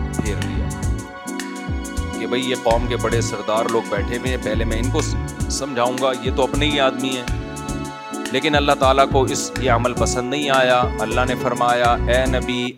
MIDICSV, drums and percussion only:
0, 0, Header, 1, 2, 480
1, 0, Start_track
1, 0, Tempo, 571429
1, 697, Time_signature, 4, 2, 24, 8
1, 10646, End_track
2, 0, Start_track
2, 0, Title_t, "Drums"
2, 114, Note_on_c, 9, 82, 61
2, 198, Note_off_c, 9, 82, 0
2, 216, Note_on_c, 9, 46, 57
2, 219, Note_on_c, 9, 82, 51
2, 300, Note_off_c, 9, 46, 0
2, 303, Note_off_c, 9, 82, 0
2, 352, Note_on_c, 9, 26, 69
2, 352, Note_on_c, 9, 46, 40
2, 355, Note_on_c, 9, 82, 31
2, 436, Note_off_c, 9, 26, 0
2, 436, Note_off_c, 9, 46, 0
2, 439, Note_off_c, 9, 82, 0
2, 591, Note_on_c, 9, 46, 28
2, 594, Note_on_c, 9, 82, 66
2, 675, Note_off_c, 9, 46, 0
2, 678, Note_off_c, 9, 82, 0
2, 695, Note_on_c, 9, 36, 105
2, 695, Note_on_c, 9, 46, 54
2, 698, Note_on_c, 9, 82, 49
2, 779, Note_off_c, 9, 36, 0
2, 779, Note_off_c, 9, 46, 0
2, 782, Note_off_c, 9, 82, 0
2, 828, Note_on_c, 9, 46, 41
2, 831, Note_on_c, 9, 82, 31
2, 912, Note_off_c, 9, 46, 0
2, 915, Note_off_c, 9, 82, 0
2, 1072, Note_on_c, 9, 82, 65
2, 1156, Note_off_c, 9, 82, 0
2, 1173, Note_on_c, 9, 26, 69
2, 1173, Note_on_c, 9, 46, 64
2, 1176, Note_on_c, 9, 82, 52
2, 1257, Note_off_c, 9, 26, 0
2, 1257, Note_off_c, 9, 46, 0
2, 1260, Note_off_c, 9, 82, 0
2, 1308, Note_on_c, 9, 46, 43
2, 1311, Note_on_c, 9, 82, 33
2, 1392, Note_off_c, 9, 46, 0
2, 1395, Note_off_c, 9, 82, 0
2, 1415, Note_on_c, 9, 36, 101
2, 1499, Note_off_c, 9, 36, 0
2, 1551, Note_on_c, 9, 46, 26
2, 1554, Note_on_c, 9, 82, 63
2, 1635, Note_off_c, 9, 46, 0
2, 1638, Note_off_c, 9, 82, 0
2, 1654, Note_on_c, 9, 46, 60
2, 1657, Note_on_c, 9, 82, 51
2, 1738, Note_off_c, 9, 46, 0
2, 1741, Note_off_c, 9, 82, 0
2, 1792, Note_on_c, 9, 46, 40
2, 1795, Note_on_c, 9, 82, 33
2, 1876, Note_off_c, 9, 46, 0
2, 1879, Note_off_c, 9, 82, 0
2, 2036, Note_on_c, 9, 82, 56
2, 2120, Note_off_c, 9, 82, 0
2, 2139, Note_on_c, 9, 46, 60
2, 2142, Note_on_c, 9, 82, 50
2, 2223, Note_off_c, 9, 46, 0
2, 2226, Note_off_c, 9, 82, 0
2, 2272, Note_on_c, 9, 36, 96
2, 2275, Note_on_c, 9, 26, 68
2, 2275, Note_on_c, 9, 46, 42
2, 2278, Note_on_c, 9, 82, 32
2, 2356, Note_off_c, 9, 36, 0
2, 2359, Note_off_c, 9, 26, 0
2, 2359, Note_off_c, 9, 46, 0
2, 2362, Note_off_c, 9, 82, 0
2, 2516, Note_on_c, 9, 46, 27
2, 2519, Note_on_c, 9, 82, 62
2, 2600, Note_off_c, 9, 46, 0
2, 2603, Note_off_c, 9, 82, 0
2, 2618, Note_on_c, 9, 46, 62
2, 2621, Note_on_c, 9, 82, 51
2, 2702, Note_off_c, 9, 46, 0
2, 2705, Note_off_c, 9, 82, 0
2, 2755, Note_on_c, 9, 46, 41
2, 2758, Note_on_c, 9, 82, 30
2, 2839, Note_off_c, 9, 46, 0
2, 2842, Note_off_c, 9, 82, 0
2, 2998, Note_on_c, 9, 82, 64
2, 3082, Note_off_c, 9, 82, 0
2, 3098, Note_on_c, 9, 26, 68
2, 3098, Note_on_c, 9, 46, 65
2, 3101, Note_on_c, 9, 82, 52
2, 3182, Note_off_c, 9, 26, 0
2, 3182, Note_off_c, 9, 46, 0
2, 3185, Note_off_c, 9, 82, 0
2, 3235, Note_on_c, 9, 46, 41
2, 3238, Note_on_c, 9, 82, 33
2, 3319, Note_off_c, 9, 46, 0
2, 3322, Note_off_c, 9, 82, 0
2, 3336, Note_on_c, 9, 36, 97
2, 3420, Note_off_c, 9, 36, 0
2, 3475, Note_on_c, 9, 46, 27
2, 3478, Note_on_c, 9, 82, 59
2, 3559, Note_off_c, 9, 46, 0
2, 3562, Note_off_c, 9, 82, 0
2, 3577, Note_on_c, 9, 36, 94
2, 3581, Note_on_c, 9, 46, 59
2, 3584, Note_on_c, 9, 82, 49
2, 3661, Note_off_c, 9, 36, 0
2, 3665, Note_off_c, 9, 46, 0
2, 3668, Note_off_c, 9, 82, 0
2, 3716, Note_on_c, 9, 46, 40
2, 3719, Note_on_c, 9, 82, 32
2, 3800, Note_off_c, 9, 46, 0
2, 3803, Note_off_c, 9, 82, 0
2, 3816, Note_on_c, 9, 36, 53
2, 3900, Note_off_c, 9, 36, 0
2, 3959, Note_on_c, 9, 82, 60
2, 4043, Note_off_c, 9, 82, 0
2, 4061, Note_on_c, 9, 46, 60
2, 4064, Note_on_c, 9, 82, 50
2, 4145, Note_off_c, 9, 46, 0
2, 4148, Note_off_c, 9, 82, 0
2, 4194, Note_on_c, 9, 26, 67
2, 4194, Note_on_c, 9, 46, 42
2, 4197, Note_on_c, 9, 82, 30
2, 4278, Note_off_c, 9, 26, 0
2, 4278, Note_off_c, 9, 46, 0
2, 4281, Note_off_c, 9, 82, 0
2, 4435, Note_on_c, 9, 46, 28
2, 4438, Note_on_c, 9, 82, 58
2, 4519, Note_off_c, 9, 46, 0
2, 4522, Note_off_c, 9, 82, 0
2, 4537, Note_on_c, 9, 36, 105
2, 4538, Note_on_c, 9, 46, 64
2, 4541, Note_on_c, 9, 82, 49
2, 4621, Note_off_c, 9, 36, 0
2, 4622, Note_off_c, 9, 46, 0
2, 4625, Note_off_c, 9, 82, 0
2, 4674, Note_on_c, 9, 46, 42
2, 4677, Note_on_c, 9, 82, 29
2, 4758, Note_off_c, 9, 46, 0
2, 4761, Note_off_c, 9, 82, 0
2, 4919, Note_on_c, 9, 82, 63
2, 5003, Note_off_c, 9, 82, 0
2, 5021, Note_on_c, 9, 26, 69
2, 5021, Note_on_c, 9, 46, 65
2, 5024, Note_on_c, 9, 82, 52
2, 5105, Note_off_c, 9, 26, 0
2, 5105, Note_off_c, 9, 46, 0
2, 5108, Note_off_c, 9, 82, 0
2, 5154, Note_on_c, 9, 46, 46
2, 5157, Note_on_c, 9, 82, 33
2, 5238, Note_off_c, 9, 46, 0
2, 5241, Note_off_c, 9, 82, 0
2, 5257, Note_on_c, 9, 36, 96
2, 5341, Note_off_c, 9, 36, 0
2, 5393, Note_on_c, 9, 46, 29
2, 5396, Note_on_c, 9, 82, 55
2, 5477, Note_off_c, 9, 46, 0
2, 5480, Note_off_c, 9, 82, 0
2, 5496, Note_on_c, 9, 46, 64
2, 5499, Note_on_c, 9, 82, 50
2, 5580, Note_off_c, 9, 46, 0
2, 5583, Note_off_c, 9, 82, 0
2, 5632, Note_on_c, 9, 46, 46
2, 5635, Note_on_c, 9, 82, 31
2, 5716, Note_off_c, 9, 46, 0
2, 5719, Note_off_c, 9, 82, 0
2, 5876, Note_on_c, 9, 82, 54
2, 5960, Note_off_c, 9, 82, 0
2, 5979, Note_on_c, 9, 46, 66
2, 5982, Note_on_c, 9, 82, 49
2, 6063, Note_off_c, 9, 46, 0
2, 6066, Note_off_c, 9, 82, 0
2, 6111, Note_on_c, 9, 36, 92
2, 6113, Note_on_c, 9, 26, 67
2, 6113, Note_on_c, 9, 46, 43
2, 6116, Note_on_c, 9, 82, 31
2, 6195, Note_off_c, 9, 36, 0
2, 6197, Note_off_c, 9, 26, 0
2, 6197, Note_off_c, 9, 46, 0
2, 6200, Note_off_c, 9, 82, 0
2, 6354, Note_on_c, 9, 46, 28
2, 6357, Note_on_c, 9, 82, 54
2, 6438, Note_off_c, 9, 46, 0
2, 6441, Note_off_c, 9, 82, 0
2, 6456, Note_on_c, 9, 46, 62
2, 6459, Note_on_c, 9, 82, 48
2, 6540, Note_off_c, 9, 46, 0
2, 6543, Note_off_c, 9, 82, 0
2, 6592, Note_on_c, 9, 46, 41
2, 6595, Note_on_c, 9, 82, 30
2, 6676, Note_off_c, 9, 46, 0
2, 6679, Note_off_c, 9, 82, 0
2, 6835, Note_on_c, 9, 82, 62
2, 6919, Note_off_c, 9, 82, 0
2, 6934, Note_on_c, 9, 26, 76
2, 6934, Note_on_c, 9, 46, 64
2, 6937, Note_on_c, 9, 82, 51
2, 7018, Note_off_c, 9, 26, 0
2, 7018, Note_off_c, 9, 46, 0
2, 7021, Note_off_c, 9, 82, 0
2, 7070, Note_on_c, 9, 46, 46
2, 7073, Note_on_c, 9, 82, 30
2, 7154, Note_off_c, 9, 46, 0
2, 7157, Note_off_c, 9, 82, 0
2, 7175, Note_on_c, 9, 36, 96
2, 7259, Note_off_c, 9, 36, 0
2, 7310, Note_on_c, 9, 46, 28
2, 7313, Note_on_c, 9, 82, 60
2, 7394, Note_off_c, 9, 46, 0
2, 7397, Note_off_c, 9, 82, 0
2, 7414, Note_on_c, 9, 36, 100
2, 7414, Note_on_c, 9, 46, 65
2, 7417, Note_on_c, 9, 82, 49
2, 7498, Note_off_c, 9, 36, 0
2, 7498, Note_off_c, 9, 46, 0
2, 7501, Note_off_c, 9, 82, 0
2, 7550, Note_on_c, 9, 46, 45
2, 7553, Note_on_c, 9, 82, 30
2, 7634, Note_off_c, 9, 46, 0
2, 7637, Note_off_c, 9, 82, 0
2, 7654, Note_on_c, 9, 36, 54
2, 7738, Note_off_c, 9, 36, 0
2, 7791, Note_on_c, 9, 46, 31
2, 7794, Note_on_c, 9, 82, 58
2, 7875, Note_off_c, 9, 46, 0
2, 7878, Note_off_c, 9, 82, 0
2, 7892, Note_on_c, 9, 46, 64
2, 7895, Note_on_c, 9, 82, 50
2, 7976, Note_off_c, 9, 46, 0
2, 7979, Note_off_c, 9, 82, 0
2, 8029, Note_on_c, 9, 26, 78
2, 8029, Note_on_c, 9, 46, 44
2, 8032, Note_on_c, 9, 82, 30
2, 8113, Note_off_c, 9, 26, 0
2, 8113, Note_off_c, 9, 46, 0
2, 8116, Note_off_c, 9, 82, 0
2, 8269, Note_on_c, 9, 46, 31
2, 8272, Note_on_c, 9, 82, 55
2, 8353, Note_off_c, 9, 46, 0
2, 8356, Note_off_c, 9, 82, 0
2, 8373, Note_on_c, 9, 46, 65
2, 8374, Note_on_c, 9, 36, 100
2, 8376, Note_on_c, 9, 82, 51
2, 8457, Note_off_c, 9, 46, 0
2, 8458, Note_off_c, 9, 36, 0
2, 8460, Note_off_c, 9, 82, 0
2, 8509, Note_on_c, 9, 46, 45
2, 8512, Note_on_c, 9, 82, 33
2, 8593, Note_off_c, 9, 46, 0
2, 8596, Note_off_c, 9, 82, 0
2, 8752, Note_on_c, 9, 82, 64
2, 8836, Note_off_c, 9, 82, 0
2, 8853, Note_on_c, 9, 26, 76
2, 8853, Note_on_c, 9, 46, 66
2, 8856, Note_on_c, 9, 82, 53
2, 8937, Note_off_c, 9, 26, 0
2, 8937, Note_off_c, 9, 46, 0
2, 8940, Note_off_c, 9, 82, 0
2, 8987, Note_on_c, 9, 46, 46
2, 8990, Note_on_c, 9, 82, 35
2, 9071, Note_off_c, 9, 46, 0
2, 9074, Note_off_c, 9, 82, 0
2, 9094, Note_on_c, 9, 36, 100
2, 9178, Note_off_c, 9, 36, 0
2, 9228, Note_on_c, 9, 46, 29
2, 9231, Note_on_c, 9, 82, 61
2, 9312, Note_off_c, 9, 46, 0
2, 9315, Note_off_c, 9, 82, 0
2, 9335, Note_on_c, 9, 46, 60
2, 9338, Note_on_c, 9, 82, 52
2, 9419, Note_off_c, 9, 46, 0
2, 9422, Note_off_c, 9, 82, 0
2, 9471, Note_on_c, 9, 46, 46
2, 9474, Note_on_c, 9, 82, 33
2, 9555, Note_off_c, 9, 46, 0
2, 9558, Note_off_c, 9, 82, 0
2, 9714, Note_on_c, 9, 82, 64
2, 9798, Note_off_c, 9, 82, 0
2, 9816, Note_on_c, 9, 46, 66
2, 9819, Note_on_c, 9, 82, 53
2, 9900, Note_off_c, 9, 46, 0
2, 9903, Note_off_c, 9, 82, 0
2, 9950, Note_on_c, 9, 26, 76
2, 9950, Note_on_c, 9, 36, 97
2, 9950, Note_on_c, 9, 46, 44
2, 9953, Note_on_c, 9, 82, 32
2, 10034, Note_off_c, 9, 26, 0
2, 10034, Note_off_c, 9, 36, 0
2, 10034, Note_off_c, 9, 46, 0
2, 10037, Note_off_c, 9, 82, 0
2, 10191, Note_on_c, 9, 46, 31
2, 10194, Note_on_c, 9, 82, 62
2, 10275, Note_off_c, 9, 46, 0
2, 10278, Note_off_c, 9, 82, 0
2, 10296, Note_on_c, 9, 46, 63
2, 10299, Note_on_c, 9, 82, 53
2, 10380, Note_off_c, 9, 46, 0
2, 10383, Note_off_c, 9, 82, 0
2, 10430, Note_on_c, 9, 46, 43
2, 10433, Note_on_c, 9, 82, 31
2, 10514, Note_off_c, 9, 46, 0
2, 10517, Note_off_c, 9, 82, 0
2, 10646, End_track
0, 0, End_of_file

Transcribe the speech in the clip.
پھیر لیا کہ بھائی یہ قوم کے بڑے سردار لوگ بیٹھے ہوئے ہیں پہلے میں ان کو سمجھاؤں گا یہ تو اپنے ہی آدمی ہیں لیکن اللہ تعالیٰ کو اس یہ عمل پسند نہیں آیا اللہ نے فرمایا اے نبی